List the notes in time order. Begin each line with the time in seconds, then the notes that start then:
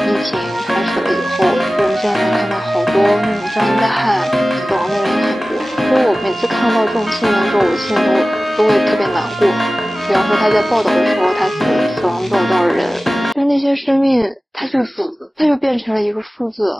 Already playing: D#2 C4 D#4 G#4 D#5
0.15 bombo rim, short guiro
0.33 A#2 A#4, bombo low, bombo rim, high conga, high timbale, long guiro
0.68 F2 C#4 F4 A#4 C#5, bombo rim, high conga, high timbale, short guiro
0.88 C#5, bombo rim, high timbale, short guiro
1.05 F2 C#5, bombo rim, high conga, high timbale, long guiro
1.24 C#5
1.41 F2 C#4 F4 C5 F5, bombo low, bombo rim, high conga, high timbale, low timbale, short guiro
1.60 D#5, bombo rim, high timbale, short guiro
1.78 D#2 D#5, bombo low, bombo rim, high conga, high timbale, long guiro
1.95 F#5
2.14 A#2 D#4 F#4 A#4 F5, bombo rim, high conga, high timbale, short guiro
2.33 F5, bombo rim, high timbale, short guiro
2.51 A#2 D#5, bombo rim, high conga, high timbale, long guiro
2.87 A#2 D#4 F#4 A#4 D#5, bombo low, bombo rim, high conga, low conga, high timbale, short guiro
3.05 F5, bombo rim, high timbale, short guiro
3.23 F2, bombo low, bombo rim, high conga, high timbale, long guiro
3.42 G#5
3.60 C3 C4 F4 A4 A5, bombo rim, high conga, high timbale, short guiro
3.78 A5, bombo rim, high timbale, short guiro
3.96 C3 F5, bombo rim, high conga, high timbale, long guiro
4.16 D#5
4.32 C3 C4 F4 C5 D#5, bombo low, bombo rim, high conga, high timbale, short guiro
4.51 D#5, bombo rim, high timbale, short guiro
4.69 G#2 C5, bombo low, bombo rim, high conga, high timbale, long guiro
4.88 D#5, low conga
5.05 D#2 C4 D#4 G#4, bombo rim, high conga, high timbale, short guiro
5.23 C5, bombo rim, high timbale, short guiro
5.41 D#2 C5, bombo rim, high conga, high timbale, long guiro
5.60 high timbale
5.72 high timbale
5.78 D#2 C4 D#4 G#4, bombo low, bombo rim, high conga, low conga, short guiro
5.84 low timbale
5.96 F4, bombo rim, low timbale, short guiro
6.14 A#1, bombo low, bombo rim, cowbell, high conga, long guiro
6.50 C#4 F4 A#4, bombo rim, cowbell, high conga, short guiro
6.69 F4, bombo rim, short guiro
6.87 F2, bombo rim, cowbell, high conga, long guiro
7.07 D#4
7.24 F2 C#4 F4 G#4, bombo low, bombo rim, cowbell, high conga, short guiro
7.42 C4, bombo rim, short guiro
7.60 G#2, bombo low, bombo rim, cowbell, high conga, long guiro
7.96 C4 D#4 G#4, bombo rim, cowbell, high conga, short guiro
8.15 D#4, bombo rim, short guiro
8.32 D#2, bombo rim, cowbell, high conga, long guiro
8.68 D#2 C4 D#4 G#4, bombo low, bombo rim, cowbell, high conga, low conga, short guiro
8.87 F4, bombo rim, short guiro
9.05 A#2, bombo low, bombo rim, cowbell, high conga, long guiro
9.41 C#4 F4 A#4, bombo rim, cowbell, high conga, short guiro
9.59 F4, bombo rim, short guiro
9.78 F2, bombo rim, cowbell, high conga, long guiro
9.96 D#4
10.14 F2 C#4 F4 C#5, bombo low, bombo rim, cowbell, high conga, short guiro
10.33 D#4, bombo rim, short guiro
10.51 G#2, bombo low, bombo rim, cowbell, high conga, long guiro
10.87 C4 D#4 G#4, bombo rim, cowbell, high conga, short guiro
11.05 G#4, bombo rim, short guiro
11.23 D#2, bombo rim, cowbell, high conga, long guiro
11.42 D#3
11.60 C3 C4 D#4 F#4, bombo low, bombo rim, cowbell, high conga, low conga, low timbale, short guiro
11.79 A#2, bombo rim, short guiro
11.97 A#2, bombo low, bombo rim, cowbell, high conga, long guiro
12.33 C#4 F4 A#4, bombo rim, cowbell, high conga, short guiro
12.52 bombo rim, short guiro
12.70 F2, bombo rim, cowbell, high conga, long guiro
13.06 F2 C#4 F4 A#4, bombo low, bombo rim, cowbell, high conga, low timbale, short guiro
13.25 bombo rim, short guiro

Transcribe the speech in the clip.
疫情开始了以后，我们现在能看到好多那种自然灾害死亡的人有很多。其实我每次看到这种新闻的时候，我心里头都会特别难过。比方说他在报道的时候，他死死亡多少多少人，就是那些生命，它就数字，它就变成了一个数字。